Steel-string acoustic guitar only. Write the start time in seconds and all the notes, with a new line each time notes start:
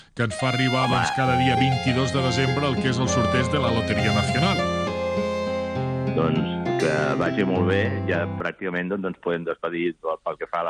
1.26 F2
1.57 G#4
1.87 C4
2.17 F3
2.48 G#4
2.77 G#3
3.06 F2 G#4
3.37 G#3
3.67 C4
3.97 C3
4.27 G#3
4.56 F3
4.86 F2 G#4
5.17 G#3
5.46 C4
5.75 C3
6.07 G#3
6.35 F3
6.65 C3 F4
6.79 G4
6.97 C4
7.26 E4
7.55 G2
7.85 C4
8.14 E3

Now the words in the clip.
que ens fa arribar doncs, cada dia 22 de desembre el que és el sorteig de la Loteria Nacional. Doncs que vagi molt bé, ja pràcticament doncs, ens podem despedir pel que fa a